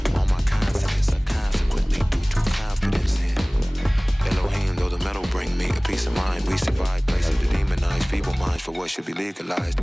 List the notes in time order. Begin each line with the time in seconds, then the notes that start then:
Already playing: F1, sub drop
0.06 snare, closed hi-hat, shaker
0.16 G1, kick, closed hi-hat, shaker
0.29 snare, closed hi-hat
0.39 kick, closed hi-hat, open hi-hat, shaker
0.52 G1, snare, closed hi-hat, shaker
0.62 kick, snare, closed hi-hat, shaker
0.75 G2, closed hi-hat
0.85 G1, snare, closed hi-hat, open hi-hat, shaker
0.92 closed hi-hat
0.98 closed hi-hat, shaker
1.08 kick, closed hi-hat, shaker
1.31 kick, closed hi-hat, open hi-hat, shaker
1.44 snare, closed hi-hat, shaker
1.54 A#1, kick, snare, closed hi-hat, shaker
1.77 F1, closed hi-hat, open hi-hat, shaker
1.90 snare, closed hi-hat, shaker
2.00 G1, kick, closed hi-hat, shaker
2.13 snare, closed hi-hat
2.23 snare, open hi-hat, shaker
2.37 A1, closed hi-hat, shaker
2.46 kick, snare, closed hi-hat, shaker
2.59 snare
2.70 closed hi-hat, open hi-hat, shaker
2.76 closed hi-hat
2.82 G2, closed hi-hat, shaker
2.92 G1, kick, closed hi-hat, shaker
3.06 snare
3.16 closed hi-hat, open hi-hat, shaker
3.29 closed hi-hat, shaker
3.38 A#1, kick, snare, closed hi-hat
3.52 snare
3.62 F1, snare, closed hi-hat, open hi-hat, shaker
3.74 snare, closed hi-hat, shaker
3.85 G1, kick, closed hi-hat, shaker
3.98 snare, closed hi-hat
4.08 kick, closed hi-hat, open hi-hat, shaker
4.21 G1, snare, closed hi-hat, shaker
4.31 kick, snare, closed hi-hat, shaker
4.44 G2, closed hi-hat
4.54 G1, snare, closed hi-hat, open hi-hat, shaker
4.61 closed hi-hat
4.66 closed hi-hat, shaker
4.78 kick, closed hi-hat, shaker
5.00 kick, closed hi-hat, open hi-hat, shaker
5.13 snare, closed hi-hat, shaker
5.23 A#1, kick, snare, closed hi-hat, shaker
5.47 F1, closed hi-hat, open hi-hat, shaker
5.60 snare, closed hi-hat, shaker
5.70 G1, kick, closed hi-hat, shaker
5.83 snare, closed hi-hat
5.92 A#1, snare, open hi-hat, shaker
6.06 closed hi-hat, shaker
6.15 G1, kick, snare, closed hi-hat, shaker
6.29 snare
6.39 closed hi-hat, open hi-hat, shaker
6.46 closed hi-hat
6.52 G1, closed hi-hat, shaker
6.62 C2, kick, closed hi-hat, shaker
6.75 snare
6.85 closed hi-hat, open hi-hat, shaker
6.98 closed hi-hat, shaker
7.08 E2, kick, snare, closed hi-hat, shaker
7.21 snare
7.31 A#1, snare, closed hi-hat, open hi-hat, shaker
7.44 snare, closed hi-hat, shaker
7.54 C2, kick, closed hi-hat, shaker
7.67 snare, closed hi-hat
7.77 kick, closed hi-hat, open hi-hat, shaker
7.90 C2, snare, closed hi-hat, shaker
8.00 kick, snare, closed hi-hat, shaker
8.13 C2, closed hi-hat
8.24 C2, snare, closed hi-hat, open hi-hat, shaker
8.30 closed hi-hat
8.37 closed hi-hat, shaker
8.47 kick, closed hi-hat, shaker